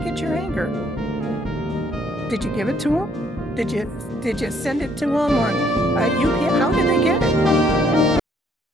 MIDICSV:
0, 0, Header, 1, 9, 480
1, 0, Start_track
1, 0, Key_signature, -3, "major"
1, 0, Tempo, 478851
1, 495, Time_signature, 2, 2, 24, 8
1, 8217, End_track
2, 0, Start_track
2, 0, Title_t, "Piccolo"
2, 0, Program_c, 0, 72
2, 5056, Note_on_c, 0, 87, 63
2, 5282, Note_off_c, 0, 87, 0
2, 5304, Note_on_c, 0, 86, 93
2, 6015, Note_on_c, 0, 84, 89
2, 6030, Note_off_c, 0, 86, 0
2, 6257, Note_off_c, 0, 84, 0
2, 6264, Note_on_c, 0, 82, 90
2, 6325, Note_off_c, 0, 82, 0
2, 6500, Note_on_c, 0, 86, 91
2, 6561, Note_off_c, 0, 86, 0
2, 6733, Note_on_c, 0, 84, 97
2, 7182, Note_off_c, 0, 84, 0
2, 7211, Note_on_c, 0, 82, 93
2, 7271, Note_off_c, 0, 82, 0
2, 7461, Note_on_c, 0, 79, 100
2, 7905, Note_off_c, 0, 79, 0
2, 7948, Note_on_c, 0, 82, 104
2, 8008, Note_off_c, 0, 82, 0
2, 8180, Note_on_c, 0, 77, 90
2, 8217, Note_off_c, 0, 77, 0
2, 8217, End_track
3, 0, Start_track
3, 0, Title_t, "Woodwind section"
3, 0, Program_c, 1, 71
3, 259, Note_on_c, 1, 68, 51
3, 259, Note_on_c, 1, 77, 50
3, 345, Note_off_c, 1, 68, 0
3, 345, Note_off_c, 1, 77, 0
3, 729, Note_on_c, 1, 68, 48
3, 729, Note_on_c, 1, 77, 49
3, 817, Note_off_c, 1, 68, 0
3, 817, Note_off_c, 1, 77, 0
3, 1221, Note_on_c, 1, 68, 53
3, 1228, Note_on_c, 1, 77, 53
3, 1307, Note_off_c, 1, 68, 0
3, 1312, Note_off_c, 1, 77, 0
3, 1689, Note_on_c, 1, 75, 48
3, 1694, Note_on_c, 1, 67, 47
3, 1778, Note_off_c, 1, 75, 0
3, 1781, Note_off_c, 1, 67, 0
3, 2165, Note_on_c, 1, 75, 49
3, 2173, Note_on_c, 1, 67, 50
3, 2254, Note_off_c, 1, 75, 0
3, 2261, Note_off_c, 1, 67, 0
3, 2637, Note_on_c, 1, 68, 47
3, 2637, Note_on_c, 1, 75, 44
3, 2728, Note_off_c, 1, 68, 0
3, 2729, Note_off_c, 1, 75, 0
3, 3130, Note_on_c, 1, 65, 42
3, 3131, Note_on_c, 1, 74, 39
3, 3219, Note_off_c, 1, 65, 0
3, 3220, Note_off_c, 1, 74, 0
3, 3614, Note_on_c, 1, 75, 38
3, 3618, Note_on_c, 1, 67, 36
3, 3702, Note_off_c, 1, 75, 0
3, 3705, Note_off_c, 1, 67, 0
3, 3848, Note_on_c, 1, 67, 42
3, 4301, Note_off_c, 1, 67, 0
3, 4316, Note_on_c, 1, 72, 60
3, 4774, Note_off_c, 1, 72, 0
3, 4821, Note_on_c, 1, 70, 45
3, 5048, Note_on_c, 1, 75, 64
3, 5061, Note_off_c, 1, 70, 0
3, 5159, Note_off_c, 1, 75, 0
3, 5290, Note_on_c, 1, 74, 109
3, 5975, Note_off_c, 1, 74, 0
3, 6016, Note_on_c, 1, 72, 94
3, 6241, Note_off_c, 1, 72, 0
3, 6254, Note_on_c, 1, 70, 96
3, 6363, Note_off_c, 1, 70, 0
3, 6507, Note_on_c, 1, 74, 94
3, 6613, Note_off_c, 1, 74, 0
3, 6741, Note_on_c, 1, 72, 94
3, 7186, Note_off_c, 1, 72, 0
3, 7232, Note_on_c, 1, 70, 105
3, 7448, Note_off_c, 1, 70, 0
3, 7479, Note_on_c, 1, 67, 90
3, 7915, Note_off_c, 1, 67, 0
3, 7950, Note_on_c, 1, 70, 111
3, 8055, Note_off_c, 1, 70, 0
3, 8217, End_track
4, 0, Start_track
4, 0, Title_t, "Cornet"
4, 0, Program_c, 2, 56
4, 0, Note_on_c, 2, 77, 78
4, 488, Note_on_c, 2, 74, 77
4, 503, Note_off_c, 2, 77, 0
4, 964, Note_off_c, 2, 74, 0
4, 970, Note_on_c, 2, 70, 80
4, 1209, Note_on_c, 2, 68, 73
4, 1224, Note_off_c, 2, 70, 0
4, 1453, Note_off_c, 2, 68, 0
4, 1457, Note_on_c, 2, 70, 77
4, 1904, Note_off_c, 2, 70, 0
4, 1926, Note_on_c, 2, 75, 86
4, 2407, Note_on_c, 2, 72, 77
4, 2422, Note_off_c, 2, 75, 0
4, 2890, Note_off_c, 2, 72, 0
4, 2896, Note_on_c, 2, 65, 64
4, 3345, Note_off_c, 2, 65, 0
4, 3380, Note_on_c, 2, 65, 62
4, 3859, Note_on_c, 2, 63, 48
4, 3874, Note_off_c, 2, 65, 0
4, 4880, Note_off_c, 2, 63, 0
4, 5050, Note_on_c, 2, 75, 68
4, 5161, Note_off_c, 2, 75, 0
4, 5285, Note_on_c, 2, 74, 113
4, 5972, Note_off_c, 2, 74, 0
4, 6022, Note_on_c, 2, 72, 105
4, 6259, Note_on_c, 2, 70, 103
4, 6274, Note_off_c, 2, 72, 0
4, 6487, Note_off_c, 2, 70, 0
4, 6493, Note_on_c, 2, 74, 115
4, 6603, Note_off_c, 2, 74, 0
4, 6742, Note_on_c, 2, 72, 108
4, 7186, Note_off_c, 2, 72, 0
4, 7224, Note_on_c, 2, 70, 124
4, 7331, Note_off_c, 2, 70, 0
4, 7466, Note_on_c, 2, 67, 118
4, 7956, Note_on_c, 2, 70, 127
4, 7971, Note_off_c, 2, 67, 0
4, 8208, Note_off_c, 2, 70, 0
4, 8217, End_track
5, 0, Start_track
5, 0, Title_t, "Euphonium"
5, 0, Program_c, 3, 58
5, 5305, Note_on_c, 3, 62, 74
5, 5776, Note_on_c, 3, 65, 89
5, 5791, Note_off_c, 3, 62, 0
5, 6258, Note_off_c, 3, 65, 0
5, 6262, Note_on_c, 3, 67, 87
5, 6707, Note_off_c, 3, 67, 0
5, 6734, Note_on_c, 3, 65, 90
5, 7182, Note_off_c, 3, 65, 0
5, 7212, Note_on_c, 3, 67, 102
5, 7697, Note_on_c, 3, 58, 99
5, 7712, Note_off_c, 3, 67, 0
5, 8172, Note_off_c, 3, 58, 0
5, 8178, Note_on_c, 3, 62, 103
5, 8217, Note_off_c, 3, 62, 0
5, 8217, End_track
6, 0, Start_track
6, 0, Title_t, "French horn section"
6, 0, Program_c, 4, 60
6, 243, Note_on_c, 4, 53, 52
6, 248, Note_on_c, 4, 56, 51
6, 248, Note_on_c, 4, 60, 46
6, 332, Note_off_c, 4, 53, 0
6, 336, Note_off_c, 4, 56, 0
6, 336, Note_off_c, 4, 60, 0
6, 733, Note_on_c, 4, 58, 52
6, 736, Note_on_c, 4, 53, 54
6, 737, Note_on_c, 4, 56, 55
6, 820, Note_off_c, 4, 58, 0
6, 823, Note_off_c, 4, 53, 0
6, 823, Note_off_c, 4, 56, 0
6, 1223, Note_on_c, 4, 56, 50
6, 1224, Note_on_c, 4, 58, 53
6, 1225, Note_on_c, 4, 53, 47
6, 1308, Note_off_c, 4, 56, 0
6, 1309, Note_off_c, 4, 58, 0
6, 1310, Note_off_c, 4, 53, 0
6, 1697, Note_on_c, 4, 51, 50
6, 1697, Note_on_c, 4, 63, 50
6, 1698, Note_on_c, 4, 55, 49
6, 1783, Note_off_c, 4, 51, 0
6, 1784, Note_off_c, 4, 55, 0
6, 1784, Note_off_c, 4, 63, 0
6, 2186, Note_on_c, 4, 51, 46
6, 2190, Note_on_c, 4, 63, 46
6, 2191, Note_on_c, 4, 55, 43
6, 2270, Note_off_c, 4, 51, 0
6, 2274, Note_off_c, 4, 55, 0
6, 2274, Note_off_c, 4, 63, 0
6, 2661, Note_on_c, 4, 63, 45
6, 2662, Note_on_c, 4, 56, 45
6, 2664, Note_on_c, 4, 51, 49
6, 2747, Note_off_c, 4, 63, 0
6, 2748, Note_off_c, 4, 56, 0
6, 2750, Note_off_c, 4, 51, 0
6, 3152, Note_on_c, 4, 53, 40
6, 3153, Note_on_c, 4, 50, 38
6, 3154, Note_on_c, 4, 58, 38
6, 3235, Note_off_c, 4, 53, 0
6, 3236, Note_off_c, 4, 50, 0
6, 3237, Note_off_c, 4, 58, 0
6, 3627, Note_on_c, 4, 51, 37
6, 3628, Note_on_c, 4, 58, 36
6, 3631, Note_on_c, 4, 55, 37
6, 3712, Note_off_c, 4, 51, 0
6, 3713, Note_off_c, 4, 58, 0
6, 3715, Note_off_c, 4, 55, 0
6, 4102, Note_on_c, 4, 55, 36
6, 4103, Note_on_c, 4, 51, 33
6, 4104, Note_on_c, 4, 58, 37
6, 4188, Note_off_c, 4, 55, 0
6, 4189, Note_off_c, 4, 51, 0
6, 4190, Note_off_c, 4, 58, 0
6, 4587, Note_on_c, 4, 51, 34
6, 4590, Note_on_c, 4, 58, 36
6, 4591, Note_on_c, 4, 55, 36
6, 4672, Note_off_c, 4, 51, 0
6, 4674, Note_off_c, 4, 58, 0
6, 4675, Note_off_c, 4, 55, 0
6, 5064, Note_on_c, 4, 55, 36
6, 5066, Note_on_c, 4, 58, 36
6, 5070, Note_on_c, 4, 51, 33
6, 5150, Note_off_c, 4, 55, 0
6, 5152, Note_off_c, 4, 58, 0
6, 5154, Note_off_c, 4, 51, 0
6, 5542, Note_on_c, 4, 53, 68
6, 5543, Note_on_c, 4, 58, 68
6, 5545, Note_on_c, 4, 62, 68
6, 5628, Note_off_c, 4, 53, 0
6, 5629, Note_off_c, 4, 58, 0
6, 5630, Note_off_c, 4, 62, 0
6, 6022, Note_on_c, 4, 53, 65
6, 6023, Note_on_c, 4, 58, 68
6, 6026, Note_on_c, 4, 62, 67
6, 6108, Note_off_c, 4, 53, 0
6, 6109, Note_off_c, 4, 58, 0
6, 6111, Note_off_c, 4, 62, 0
6, 6501, Note_on_c, 4, 53, 73
6, 6502, Note_on_c, 4, 62, 66
6, 6506, Note_on_c, 4, 58, 67
6, 6587, Note_off_c, 4, 53, 0
6, 6588, Note_off_c, 4, 62, 0
6, 6591, Note_off_c, 4, 58, 0
6, 6990, Note_on_c, 4, 53, 67
6, 6990, Note_on_c, 4, 58, 72
6, 6991, Note_on_c, 4, 62, 70
6, 7073, Note_off_c, 4, 58, 0
6, 7074, Note_off_c, 4, 53, 0
6, 7075, Note_off_c, 4, 62, 0
6, 7462, Note_on_c, 4, 55, 83
6, 7463, Note_on_c, 4, 58, 81
6, 7464, Note_on_c, 4, 63, 74
6, 7548, Note_off_c, 4, 55, 0
6, 7548, Note_off_c, 4, 58, 0
6, 7549, Note_off_c, 4, 63, 0
6, 7945, Note_on_c, 4, 58, 74
6, 7945, Note_on_c, 4, 63, 84
6, 7946, Note_on_c, 4, 55, 85
6, 8029, Note_off_c, 4, 58, 0
6, 8030, Note_off_c, 4, 63, 0
6, 8031, Note_off_c, 4, 55, 0
6, 8217, End_track
7, 0, Start_track
7, 0, Title_t, "Trombone section"
7, 0, Program_c, 5, 61
7, 5309, Note_on_c, 5, 53, 71
7, 5310, Note_on_c, 5, 58, 80
7, 7182, Note_off_c, 5, 53, 0
7, 7183, Note_off_c, 5, 58, 0
7, 7224, Note_on_c, 5, 58, 92
7, 7231, Note_on_c, 5, 51, 90
7, 8142, Note_off_c, 5, 51, 0
7, 8181, Note_on_c, 5, 53, 95
7, 8217, Note_off_c, 5, 53, 0
7, 8217, Note_off_c, 5, 58, 0
7, 8217, End_track
8, 0, Start_track
8, 0, Title_t, "Tuba"
8, 0, Program_c, 6, 58
8, 13, Note_on_c, 6, 39, 57
8, 414, Note_off_c, 6, 39, 0
8, 494, Note_on_c, 6, 38, 61
8, 895, Note_off_c, 6, 38, 0
8, 979, Note_on_c, 6, 38, 63
8, 1378, Note_off_c, 6, 38, 0
8, 1452, Note_on_c, 6, 39, 60
8, 1855, Note_off_c, 6, 39, 0
8, 1934, Note_on_c, 6, 34, 61
8, 2293, Note_off_c, 6, 34, 0
8, 2413, Note_on_c, 6, 32, 59
8, 2816, Note_off_c, 6, 32, 0
8, 2898, Note_on_c, 6, 34, 48
8, 3299, Note_off_c, 6, 34, 0
8, 3380, Note_on_c, 6, 39, 48
8, 3780, Note_off_c, 6, 39, 0
8, 3871, Note_on_c, 6, 34, 44
8, 4266, Note_off_c, 6, 34, 0
8, 4346, Note_on_c, 6, 39, 43
8, 4744, Note_off_c, 6, 39, 0
8, 4828, Note_on_c, 6, 34, 51
8, 5225, Note_off_c, 6, 34, 0
8, 5307, Note_on_c, 6, 34, 84
8, 5704, Note_off_c, 6, 34, 0
8, 5793, Note_on_c, 6, 41, 78
8, 6186, Note_off_c, 6, 41, 0
8, 6268, Note_on_c, 6, 34, 81
8, 6663, Note_off_c, 6, 34, 0
8, 6747, Note_on_c, 6, 41, 86
8, 7142, Note_off_c, 6, 41, 0
8, 7222, Note_on_c, 6, 39, 104
8, 7619, Note_off_c, 6, 39, 0
8, 7703, Note_on_c, 6, 34, 100
8, 8099, Note_off_c, 6, 34, 0
8, 8182, Note_on_c, 6, 38, 104
8, 8217, Note_off_c, 6, 38, 0
8, 8217, End_track
9, 0, Start_track
9, 0, Title_t, "Drums"
9, 6, Note_on_c, 9, 35, 65
9, 106, Note_off_c, 9, 35, 0
9, 247, Note_on_c, 9, 38, 37
9, 347, Note_off_c, 9, 38, 0
9, 486, Note_on_c, 9, 35, 71
9, 587, Note_off_c, 9, 35, 0
9, 732, Note_on_c, 9, 38, 35
9, 832, Note_off_c, 9, 38, 0
9, 972, Note_on_c, 9, 35, 67
9, 1072, Note_off_c, 9, 35, 0
9, 1219, Note_on_c, 9, 38, 36
9, 1319, Note_off_c, 9, 38, 0
9, 1452, Note_on_c, 9, 35, 71
9, 1553, Note_off_c, 9, 35, 0
9, 1694, Note_on_c, 9, 38, 35
9, 1795, Note_off_c, 9, 38, 0
9, 1936, Note_on_c, 9, 35, 69
9, 2036, Note_off_c, 9, 35, 0
9, 2180, Note_on_c, 9, 38, 34
9, 2280, Note_off_c, 9, 38, 0
9, 2414, Note_on_c, 9, 35, 74
9, 2515, Note_off_c, 9, 35, 0
9, 2657, Note_on_c, 9, 38, 31
9, 2758, Note_off_c, 9, 38, 0
9, 2900, Note_on_c, 9, 35, 70
9, 3000, Note_off_c, 9, 35, 0
9, 3141, Note_on_c, 9, 38, 36
9, 3241, Note_off_c, 9, 38, 0
9, 3379, Note_on_c, 9, 35, 69
9, 3479, Note_off_c, 9, 35, 0
9, 3621, Note_on_c, 9, 38, 31
9, 3722, Note_off_c, 9, 38, 0
9, 3855, Note_on_c, 9, 35, 62
9, 3955, Note_off_c, 9, 35, 0
9, 4097, Note_on_c, 9, 38, 32
9, 4198, Note_off_c, 9, 38, 0
9, 4339, Note_on_c, 9, 35, 64
9, 4339, Note_on_c, 9, 38, 56
9, 4439, Note_off_c, 9, 35, 0
9, 4439, Note_off_c, 9, 38, 0
9, 4821, Note_on_c, 9, 35, 67
9, 4821, Note_on_c, 9, 38, 46
9, 4921, Note_off_c, 9, 35, 0
9, 4921, Note_off_c, 9, 38, 0
9, 5296, Note_on_c, 9, 35, 93
9, 5296, Note_on_c, 9, 38, 69
9, 5296, Note_on_c, 9, 49, 57
9, 5396, Note_off_c, 9, 35, 0
9, 5396, Note_off_c, 9, 38, 0
9, 5396, Note_off_c, 9, 49, 0
9, 5777, Note_on_c, 9, 35, 83
9, 5777, Note_on_c, 9, 38, 88
9, 5878, Note_off_c, 9, 35, 0
9, 5878, Note_off_c, 9, 38, 0
9, 6138, Note_on_c, 9, 38, 52
9, 6238, Note_off_c, 9, 38, 0
9, 6257, Note_on_c, 9, 35, 91
9, 6257, Note_on_c, 9, 38, 82
9, 6357, Note_off_c, 9, 35, 0
9, 6357, Note_off_c, 9, 38, 0
9, 6501, Note_on_c, 9, 38, 54
9, 6601, Note_off_c, 9, 38, 0
9, 6736, Note_on_c, 9, 35, 90
9, 6736, Note_on_c, 9, 38, 93
9, 6837, Note_off_c, 9, 35, 0
9, 6837, Note_off_c, 9, 38, 0
9, 6861, Note_on_c, 9, 38, 56
9, 6961, Note_off_c, 9, 38, 0
9, 6981, Note_on_c, 9, 38, 67
9, 7081, Note_off_c, 9, 38, 0
9, 7224, Note_on_c, 9, 35, 92
9, 7224, Note_on_c, 9, 38, 75
9, 7224, Note_on_c, 9, 49, 35
9, 7325, Note_off_c, 9, 35, 0
9, 7325, Note_off_c, 9, 38, 0
9, 7325, Note_off_c, 9, 49, 0
9, 7704, Note_on_c, 9, 35, 91
9, 7704, Note_on_c, 9, 38, 88
9, 7804, Note_off_c, 9, 35, 0
9, 7804, Note_off_c, 9, 38, 0
9, 8065, Note_on_c, 9, 38, 59
9, 8166, Note_off_c, 9, 38, 0
9, 8181, Note_on_c, 9, 35, 88
9, 8181, Note_on_c, 9, 38, 83
9, 8217, Note_off_c, 9, 35, 0
9, 8217, Note_off_c, 9, 38, 0
9, 8217, End_track
0, 0, End_of_file